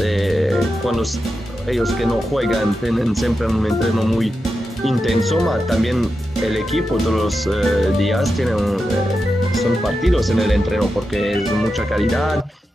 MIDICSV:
0, 0, Header, 1, 4, 480
1, 0, Start_track
1, 0, Tempo, 318640
1, 465, Time_signature, 4, 2, 24, 8
1, 18684, End_track
2, 0, Start_track
2, 0, Title_t, "Tonewheel organ"
2, 0, Program_c, 0, 16
2, 786, Note_on_c, 0, 65, 66
2, 947, Note_off_c, 0, 65, 0
2, 972, Note_on_c, 0, 67, 79
2, 1405, Note_off_c, 0, 67, 0
2, 2712, Note_on_c, 0, 65, 63
2, 2869, Note_off_c, 0, 65, 0
2, 2892, Note_on_c, 0, 67, 76
2, 3324, Note_off_c, 0, 67, 0
2, 3653, Note_on_c, 0, 65, 78
2, 3819, Note_off_c, 0, 65, 0
2, 3839, Note_on_c, 0, 67, 81
2, 4125, Note_off_c, 0, 67, 0
2, 5577, Note_on_c, 0, 65, 88
2, 5740, Note_off_c, 0, 65, 0
2, 5762, Note_on_c, 0, 67, 83
2, 5938, Note_off_c, 0, 67, 0
2, 7212, Note_on_c, 0, 67, 63
2, 7492, Note_off_c, 0, 67, 0
2, 7501, Note_on_c, 0, 69, 81
2, 7662, Note_off_c, 0, 69, 0
2, 7702, Note_on_c, 0, 70, 94
2, 7977, Note_off_c, 0, 70, 0
2, 7984, Note_on_c, 0, 69, 84
2, 8584, Note_off_c, 0, 69, 0
2, 9619, Note_on_c, 0, 72, 84
2, 10047, Note_off_c, 0, 72, 0
2, 10100, Note_on_c, 0, 69, 74
2, 10375, Note_off_c, 0, 69, 0
2, 10386, Note_on_c, 0, 64, 70
2, 10985, Note_off_c, 0, 64, 0
2, 11043, Note_on_c, 0, 72, 81
2, 11478, Note_off_c, 0, 72, 0
2, 11531, Note_on_c, 0, 69, 74
2, 11811, Note_off_c, 0, 69, 0
2, 11834, Note_on_c, 0, 62, 78
2, 12429, Note_off_c, 0, 62, 0
2, 13261, Note_on_c, 0, 66, 92
2, 13422, Note_off_c, 0, 66, 0
2, 13450, Note_on_c, 0, 67, 83
2, 13730, Note_off_c, 0, 67, 0
2, 13763, Note_on_c, 0, 69, 95
2, 13914, Note_off_c, 0, 69, 0
2, 13941, Note_on_c, 0, 71, 79
2, 14216, Note_off_c, 0, 71, 0
2, 14242, Note_on_c, 0, 72, 87
2, 14393, Note_off_c, 0, 72, 0
2, 14419, Note_on_c, 0, 71, 92
2, 14695, Note_off_c, 0, 71, 0
2, 14704, Note_on_c, 0, 68, 81
2, 14864, Note_off_c, 0, 68, 0
2, 14895, Note_on_c, 0, 69, 74
2, 16258, Note_off_c, 0, 69, 0
2, 16803, Note_on_c, 0, 76, 64
2, 17088, Note_off_c, 0, 76, 0
2, 17098, Note_on_c, 0, 78, 100
2, 17262, Note_off_c, 0, 78, 0
2, 17273, Note_on_c, 0, 74, 83
2, 17563, Note_off_c, 0, 74, 0
2, 17571, Note_on_c, 0, 71, 84
2, 17738, Note_off_c, 0, 71, 0
2, 17756, Note_on_c, 0, 72, 92
2, 18045, Note_off_c, 0, 72, 0
2, 18067, Note_on_c, 0, 71, 79
2, 18227, Note_off_c, 0, 71, 0
2, 18252, Note_on_c, 0, 69, 76
2, 18533, Note_off_c, 0, 69, 0
2, 18548, Note_on_c, 0, 67, 67
2, 18684, Note_off_c, 0, 67, 0
2, 18684, End_track
3, 0, Start_track
3, 0, Title_t, "Tonewheel organ"
3, 0, Program_c, 1, 16
3, 0, Note_on_c, 1, 42, 79
3, 443, Note_off_c, 1, 42, 0
3, 451, Note_on_c, 1, 43, 77
3, 922, Note_off_c, 1, 43, 0
3, 927, Note_on_c, 1, 40, 84
3, 1202, Note_off_c, 1, 40, 0
3, 1220, Note_on_c, 1, 40, 39
3, 1315, Note_off_c, 1, 40, 0
3, 1410, Note_on_c, 1, 38, 59
3, 1881, Note_off_c, 1, 38, 0
3, 1883, Note_on_c, 1, 33, 78
3, 2357, Note_off_c, 1, 33, 0
3, 2364, Note_on_c, 1, 31, 66
3, 2837, Note_off_c, 1, 31, 0
3, 2852, Note_on_c, 1, 32, 77
3, 3321, Note_off_c, 1, 32, 0
3, 3333, Note_on_c, 1, 34, 69
3, 3802, Note_off_c, 1, 34, 0
3, 3809, Note_on_c, 1, 35, 81
3, 4075, Note_off_c, 1, 35, 0
3, 4093, Note_on_c, 1, 35, 39
3, 4188, Note_off_c, 1, 35, 0
3, 4291, Note_on_c, 1, 36, 80
3, 4564, Note_off_c, 1, 36, 0
3, 4582, Note_on_c, 1, 36, 33
3, 4675, Note_off_c, 1, 36, 0
3, 4766, Note_on_c, 1, 38, 84
3, 5238, Note_off_c, 1, 38, 0
3, 5250, Note_on_c, 1, 40, 64
3, 5720, Note_off_c, 1, 40, 0
3, 5734, Note_on_c, 1, 43, 79
3, 6202, Note_off_c, 1, 43, 0
3, 6207, Note_on_c, 1, 48, 70
3, 6678, Note_off_c, 1, 48, 0
3, 6693, Note_on_c, 1, 46, 87
3, 7161, Note_off_c, 1, 46, 0
3, 7178, Note_on_c, 1, 45, 61
3, 7644, Note_off_c, 1, 45, 0
3, 7656, Note_on_c, 1, 43, 77
3, 8123, Note_off_c, 1, 43, 0
3, 8128, Note_on_c, 1, 41, 72
3, 8599, Note_off_c, 1, 41, 0
3, 8602, Note_on_c, 1, 40, 78
3, 9076, Note_off_c, 1, 40, 0
3, 9085, Note_on_c, 1, 38, 64
3, 9557, Note_off_c, 1, 38, 0
3, 9570, Note_on_c, 1, 35, 73
3, 10040, Note_off_c, 1, 35, 0
3, 10049, Note_on_c, 1, 33, 83
3, 10519, Note_off_c, 1, 33, 0
3, 10530, Note_on_c, 1, 40, 87
3, 11000, Note_off_c, 1, 40, 0
3, 11012, Note_on_c, 1, 38, 66
3, 11481, Note_off_c, 1, 38, 0
3, 11491, Note_on_c, 1, 39, 81
3, 11960, Note_off_c, 1, 39, 0
3, 11969, Note_on_c, 1, 43, 82
3, 12440, Note_off_c, 1, 43, 0
3, 12447, Note_on_c, 1, 41, 88
3, 12918, Note_off_c, 1, 41, 0
3, 12924, Note_on_c, 1, 45, 68
3, 13397, Note_off_c, 1, 45, 0
3, 13402, Note_on_c, 1, 43, 87
3, 13876, Note_off_c, 1, 43, 0
3, 13880, Note_on_c, 1, 42, 89
3, 14355, Note_off_c, 1, 42, 0
3, 14368, Note_on_c, 1, 45, 88
3, 14839, Note_off_c, 1, 45, 0
3, 14851, Note_on_c, 1, 47, 72
3, 15135, Note_off_c, 1, 47, 0
3, 15153, Note_on_c, 1, 47, 38
3, 15243, Note_off_c, 1, 47, 0
3, 15318, Note_on_c, 1, 42, 88
3, 15611, Note_off_c, 1, 42, 0
3, 15637, Note_on_c, 1, 42, 42
3, 15726, Note_off_c, 1, 42, 0
3, 15804, Note_on_c, 1, 40, 64
3, 16277, Note_off_c, 1, 40, 0
3, 16284, Note_on_c, 1, 33, 73
3, 16757, Note_off_c, 1, 33, 0
3, 16759, Note_on_c, 1, 35, 55
3, 17053, Note_off_c, 1, 35, 0
3, 17077, Note_on_c, 1, 35, 34
3, 17167, Note_off_c, 1, 35, 0
3, 17246, Note_on_c, 1, 36, 76
3, 17719, Note_off_c, 1, 36, 0
3, 17731, Note_on_c, 1, 38, 67
3, 18202, Note_off_c, 1, 38, 0
3, 18207, Note_on_c, 1, 40, 86
3, 18680, Note_off_c, 1, 40, 0
3, 18684, End_track
4, 0, Start_track
4, 0, Title_t, "Drums"
4, 277, Note_on_c, 9, 51, 45
4, 428, Note_off_c, 9, 51, 0
4, 450, Note_on_c, 9, 51, 46
4, 455, Note_on_c, 9, 36, 18
4, 601, Note_off_c, 9, 51, 0
4, 606, Note_off_c, 9, 36, 0
4, 754, Note_on_c, 9, 51, 32
4, 756, Note_on_c, 9, 38, 35
4, 905, Note_off_c, 9, 51, 0
4, 906, Note_off_c, 9, 38, 0
4, 925, Note_on_c, 9, 44, 58
4, 925, Note_on_c, 9, 51, 65
4, 926, Note_on_c, 9, 38, 63
4, 934, Note_on_c, 9, 36, 18
4, 1076, Note_off_c, 9, 44, 0
4, 1076, Note_off_c, 9, 51, 0
4, 1077, Note_off_c, 9, 38, 0
4, 1085, Note_off_c, 9, 36, 0
4, 1240, Note_on_c, 9, 51, 42
4, 1391, Note_off_c, 9, 51, 0
4, 1410, Note_on_c, 9, 51, 49
4, 1413, Note_on_c, 9, 36, 21
4, 1560, Note_off_c, 9, 51, 0
4, 1563, Note_off_c, 9, 36, 0
4, 1713, Note_on_c, 9, 51, 40
4, 1714, Note_on_c, 9, 38, 47
4, 1863, Note_off_c, 9, 51, 0
4, 1865, Note_off_c, 9, 38, 0
4, 1880, Note_on_c, 9, 44, 46
4, 1880, Note_on_c, 9, 51, 63
4, 1882, Note_on_c, 9, 38, 61
4, 1890, Note_on_c, 9, 36, 19
4, 2031, Note_off_c, 9, 44, 0
4, 2031, Note_off_c, 9, 51, 0
4, 2033, Note_off_c, 9, 38, 0
4, 2040, Note_off_c, 9, 36, 0
4, 2195, Note_on_c, 9, 51, 40
4, 2346, Note_off_c, 9, 51, 0
4, 2370, Note_on_c, 9, 36, 18
4, 2373, Note_on_c, 9, 51, 46
4, 2521, Note_off_c, 9, 36, 0
4, 2524, Note_off_c, 9, 51, 0
4, 2668, Note_on_c, 9, 51, 37
4, 2819, Note_off_c, 9, 51, 0
4, 2847, Note_on_c, 9, 44, 53
4, 2847, Note_on_c, 9, 51, 60
4, 2848, Note_on_c, 9, 38, 65
4, 2850, Note_on_c, 9, 36, 22
4, 2997, Note_off_c, 9, 44, 0
4, 2997, Note_off_c, 9, 51, 0
4, 2999, Note_off_c, 9, 38, 0
4, 3000, Note_off_c, 9, 36, 0
4, 3156, Note_on_c, 9, 51, 40
4, 3307, Note_off_c, 9, 51, 0
4, 3333, Note_on_c, 9, 36, 17
4, 3335, Note_on_c, 9, 51, 50
4, 3483, Note_off_c, 9, 36, 0
4, 3486, Note_off_c, 9, 51, 0
4, 3634, Note_on_c, 9, 51, 39
4, 3785, Note_off_c, 9, 51, 0
4, 3810, Note_on_c, 9, 44, 56
4, 3810, Note_on_c, 9, 51, 66
4, 3811, Note_on_c, 9, 36, 23
4, 3812, Note_on_c, 9, 38, 60
4, 3961, Note_off_c, 9, 36, 0
4, 3961, Note_off_c, 9, 44, 0
4, 3961, Note_off_c, 9, 51, 0
4, 3962, Note_off_c, 9, 38, 0
4, 4117, Note_on_c, 9, 51, 41
4, 4268, Note_off_c, 9, 51, 0
4, 4293, Note_on_c, 9, 36, 18
4, 4295, Note_on_c, 9, 51, 49
4, 4443, Note_off_c, 9, 36, 0
4, 4446, Note_off_c, 9, 51, 0
4, 4608, Note_on_c, 9, 51, 36
4, 4759, Note_off_c, 9, 51, 0
4, 4773, Note_on_c, 9, 36, 28
4, 4776, Note_on_c, 9, 44, 61
4, 4776, Note_on_c, 9, 51, 66
4, 4777, Note_on_c, 9, 38, 66
4, 4923, Note_off_c, 9, 36, 0
4, 4926, Note_off_c, 9, 44, 0
4, 4926, Note_off_c, 9, 51, 0
4, 4928, Note_off_c, 9, 38, 0
4, 5080, Note_on_c, 9, 51, 42
4, 5231, Note_off_c, 9, 51, 0
4, 5254, Note_on_c, 9, 36, 20
4, 5262, Note_on_c, 9, 51, 54
4, 5405, Note_off_c, 9, 36, 0
4, 5412, Note_off_c, 9, 51, 0
4, 5565, Note_on_c, 9, 51, 41
4, 5716, Note_off_c, 9, 51, 0
4, 5737, Note_on_c, 9, 36, 18
4, 5745, Note_on_c, 9, 44, 56
4, 5745, Note_on_c, 9, 51, 61
4, 5747, Note_on_c, 9, 38, 63
4, 5888, Note_off_c, 9, 36, 0
4, 5896, Note_off_c, 9, 44, 0
4, 5896, Note_off_c, 9, 51, 0
4, 5898, Note_off_c, 9, 38, 0
4, 6047, Note_on_c, 9, 51, 46
4, 6198, Note_off_c, 9, 51, 0
4, 6213, Note_on_c, 9, 51, 49
4, 6214, Note_on_c, 9, 36, 22
4, 6363, Note_off_c, 9, 51, 0
4, 6364, Note_off_c, 9, 36, 0
4, 6525, Note_on_c, 9, 51, 42
4, 6676, Note_off_c, 9, 51, 0
4, 6695, Note_on_c, 9, 36, 25
4, 6699, Note_on_c, 9, 44, 59
4, 6699, Note_on_c, 9, 51, 67
4, 6701, Note_on_c, 9, 38, 75
4, 6846, Note_off_c, 9, 36, 0
4, 6850, Note_off_c, 9, 44, 0
4, 6850, Note_off_c, 9, 51, 0
4, 6852, Note_off_c, 9, 38, 0
4, 6999, Note_on_c, 9, 51, 46
4, 7150, Note_off_c, 9, 51, 0
4, 7176, Note_on_c, 9, 36, 18
4, 7180, Note_on_c, 9, 51, 50
4, 7327, Note_off_c, 9, 36, 0
4, 7331, Note_off_c, 9, 51, 0
4, 7489, Note_on_c, 9, 51, 42
4, 7640, Note_off_c, 9, 51, 0
4, 7655, Note_on_c, 9, 44, 50
4, 7655, Note_on_c, 9, 51, 69
4, 7656, Note_on_c, 9, 36, 26
4, 7657, Note_on_c, 9, 38, 64
4, 7806, Note_off_c, 9, 36, 0
4, 7806, Note_off_c, 9, 44, 0
4, 7806, Note_off_c, 9, 51, 0
4, 7807, Note_off_c, 9, 38, 0
4, 7963, Note_on_c, 9, 51, 43
4, 8113, Note_off_c, 9, 51, 0
4, 8129, Note_on_c, 9, 51, 56
4, 8133, Note_on_c, 9, 36, 20
4, 8280, Note_off_c, 9, 51, 0
4, 8283, Note_off_c, 9, 36, 0
4, 8436, Note_on_c, 9, 51, 38
4, 8587, Note_off_c, 9, 51, 0
4, 8609, Note_on_c, 9, 44, 57
4, 8609, Note_on_c, 9, 51, 67
4, 8611, Note_on_c, 9, 38, 70
4, 8612, Note_on_c, 9, 36, 26
4, 8760, Note_off_c, 9, 44, 0
4, 8760, Note_off_c, 9, 51, 0
4, 8761, Note_off_c, 9, 38, 0
4, 8763, Note_off_c, 9, 36, 0
4, 8917, Note_on_c, 9, 51, 45
4, 9067, Note_off_c, 9, 51, 0
4, 9086, Note_on_c, 9, 51, 58
4, 9091, Note_on_c, 9, 36, 20
4, 9236, Note_off_c, 9, 51, 0
4, 9242, Note_off_c, 9, 36, 0
4, 9395, Note_on_c, 9, 51, 41
4, 9545, Note_off_c, 9, 51, 0
4, 9573, Note_on_c, 9, 36, 18
4, 9575, Note_on_c, 9, 44, 56
4, 9575, Note_on_c, 9, 51, 64
4, 9577, Note_on_c, 9, 38, 63
4, 9724, Note_off_c, 9, 36, 0
4, 9726, Note_off_c, 9, 44, 0
4, 9726, Note_off_c, 9, 51, 0
4, 9728, Note_off_c, 9, 38, 0
4, 9883, Note_on_c, 9, 51, 44
4, 10034, Note_off_c, 9, 51, 0
4, 10053, Note_on_c, 9, 36, 16
4, 10056, Note_on_c, 9, 51, 50
4, 10204, Note_off_c, 9, 36, 0
4, 10206, Note_off_c, 9, 51, 0
4, 10352, Note_on_c, 9, 51, 38
4, 10502, Note_off_c, 9, 51, 0
4, 10533, Note_on_c, 9, 36, 30
4, 10534, Note_on_c, 9, 44, 59
4, 10534, Note_on_c, 9, 51, 73
4, 10536, Note_on_c, 9, 38, 71
4, 10684, Note_off_c, 9, 36, 0
4, 10685, Note_off_c, 9, 44, 0
4, 10685, Note_off_c, 9, 51, 0
4, 10687, Note_off_c, 9, 38, 0
4, 10843, Note_on_c, 9, 51, 42
4, 10994, Note_off_c, 9, 51, 0
4, 11014, Note_on_c, 9, 36, 25
4, 11018, Note_on_c, 9, 51, 63
4, 11165, Note_off_c, 9, 36, 0
4, 11169, Note_off_c, 9, 51, 0
4, 11322, Note_on_c, 9, 51, 42
4, 11473, Note_off_c, 9, 51, 0
4, 11491, Note_on_c, 9, 36, 20
4, 11491, Note_on_c, 9, 44, 58
4, 11491, Note_on_c, 9, 51, 60
4, 11493, Note_on_c, 9, 38, 70
4, 11641, Note_off_c, 9, 36, 0
4, 11642, Note_off_c, 9, 44, 0
4, 11642, Note_off_c, 9, 51, 0
4, 11644, Note_off_c, 9, 38, 0
4, 11795, Note_on_c, 9, 51, 49
4, 11945, Note_off_c, 9, 51, 0
4, 11965, Note_on_c, 9, 51, 52
4, 11967, Note_on_c, 9, 36, 19
4, 12116, Note_off_c, 9, 51, 0
4, 12118, Note_off_c, 9, 36, 0
4, 12265, Note_on_c, 9, 51, 37
4, 12416, Note_off_c, 9, 51, 0
4, 12436, Note_on_c, 9, 44, 59
4, 12436, Note_on_c, 9, 51, 71
4, 12438, Note_on_c, 9, 38, 70
4, 12445, Note_on_c, 9, 36, 25
4, 12587, Note_off_c, 9, 44, 0
4, 12587, Note_off_c, 9, 51, 0
4, 12589, Note_off_c, 9, 38, 0
4, 12595, Note_off_c, 9, 36, 0
4, 12749, Note_on_c, 9, 51, 47
4, 12900, Note_off_c, 9, 51, 0
4, 12926, Note_on_c, 9, 51, 54
4, 12927, Note_on_c, 9, 36, 17
4, 13077, Note_off_c, 9, 51, 0
4, 13078, Note_off_c, 9, 36, 0
4, 13230, Note_on_c, 9, 51, 47
4, 13231, Note_on_c, 9, 38, 38
4, 13380, Note_off_c, 9, 51, 0
4, 13382, Note_off_c, 9, 38, 0
4, 13406, Note_on_c, 9, 44, 51
4, 13406, Note_on_c, 9, 51, 65
4, 13408, Note_on_c, 9, 36, 20
4, 13408, Note_on_c, 9, 38, 67
4, 13557, Note_off_c, 9, 44, 0
4, 13557, Note_off_c, 9, 51, 0
4, 13558, Note_off_c, 9, 38, 0
4, 13559, Note_off_c, 9, 36, 0
4, 13709, Note_on_c, 9, 51, 47
4, 13860, Note_off_c, 9, 51, 0
4, 13882, Note_on_c, 9, 51, 50
4, 13888, Note_on_c, 9, 36, 21
4, 14033, Note_off_c, 9, 51, 0
4, 14038, Note_off_c, 9, 36, 0
4, 14191, Note_on_c, 9, 51, 37
4, 14192, Note_on_c, 9, 38, 47
4, 14341, Note_off_c, 9, 51, 0
4, 14343, Note_off_c, 9, 38, 0
4, 14372, Note_on_c, 9, 36, 23
4, 14372, Note_on_c, 9, 44, 60
4, 14372, Note_on_c, 9, 51, 72
4, 14373, Note_on_c, 9, 38, 76
4, 14522, Note_off_c, 9, 36, 0
4, 14522, Note_off_c, 9, 44, 0
4, 14522, Note_off_c, 9, 51, 0
4, 14524, Note_off_c, 9, 38, 0
4, 14680, Note_on_c, 9, 51, 49
4, 14830, Note_off_c, 9, 51, 0
4, 14844, Note_on_c, 9, 51, 61
4, 14850, Note_on_c, 9, 36, 26
4, 14994, Note_off_c, 9, 51, 0
4, 15001, Note_off_c, 9, 36, 0
4, 15156, Note_on_c, 9, 36, 65
4, 15157, Note_on_c, 9, 51, 45
4, 15307, Note_off_c, 9, 36, 0
4, 15307, Note_off_c, 9, 51, 0
4, 15326, Note_on_c, 9, 44, 61
4, 15476, Note_off_c, 9, 44, 0
4, 15484, Note_on_c, 9, 38, 54
4, 15634, Note_off_c, 9, 38, 0
4, 15638, Note_on_c, 9, 38, 82
4, 15788, Note_off_c, 9, 38, 0
4, 15807, Note_on_c, 9, 49, 53
4, 15808, Note_on_c, 9, 36, 55
4, 15958, Note_off_c, 9, 36, 0
4, 15958, Note_off_c, 9, 49, 0
4, 16111, Note_on_c, 9, 51, 34
4, 16261, Note_off_c, 9, 51, 0
4, 16288, Note_on_c, 9, 36, 19
4, 16288, Note_on_c, 9, 44, 51
4, 16288, Note_on_c, 9, 51, 62
4, 16290, Note_on_c, 9, 38, 68
4, 16438, Note_off_c, 9, 36, 0
4, 16439, Note_off_c, 9, 44, 0
4, 16439, Note_off_c, 9, 51, 0
4, 16441, Note_off_c, 9, 38, 0
4, 16596, Note_on_c, 9, 51, 41
4, 16747, Note_off_c, 9, 51, 0
4, 16764, Note_on_c, 9, 51, 53
4, 16766, Note_on_c, 9, 36, 23
4, 16915, Note_off_c, 9, 51, 0
4, 16917, Note_off_c, 9, 36, 0
4, 17071, Note_on_c, 9, 51, 40
4, 17221, Note_off_c, 9, 51, 0
4, 17249, Note_on_c, 9, 36, 20
4, 17256, Note_on_c, 9, 44, 55
4, 17256, Note_on_c, 9, 51, 58
4, 17258, Note_on_c, 9, 38, 58
4, 17400, Note_off_c, 9, 36, 0
4, 17407, Note_off_c, 9, 44, 0
4, 17407, Note_off_c, 9, 51, 0
4, 17408, Note_off_c, 9, 38, 0
4, 17564, Note_on_c, 9, 51, 45
4, 17714, Note_off_c, 9, 51, 0
4, 17731, Note_on_c, 9, 36, 15
4, 17735, Note_on_c, 9, 51, 47
4, 17882, Note_off_c, 9, 36, 0
4, 17885, Note_off_c, 9, 51, 0
4, 18040, Note_on_c, 9, 51, 37
4, 18191, Note_off_c, 9, 51, 0
4, 18212, Note_on_c, 9, 44, 57
4, 18212, Note_on_c, 9, 51, 64
4, 18213, Note_on_c, 9, 36, 21
4, 18213, Note_on_c, 9, 38, 65
4, 18363, Note_off_c, 9, 36, 0
4, 18363, Note_off_c, 9, 44, 0
4, 18363, Note_off_c, 9, 51, 0
4, 18364, Note_off_c, 9, 38, 0
4, 18525, Note_on_c, 9, 51, 45
4, 18675, Note_off_c, 9, 51, 0
4, 18684, End_track
0, 0, End_of_file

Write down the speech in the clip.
Eh, cuando ellos que no juegan tienen siempre un entreno muy intenso, también el equipo todos los eh, días tienen, eh, son partidos en el entreno porque es mucha calidad,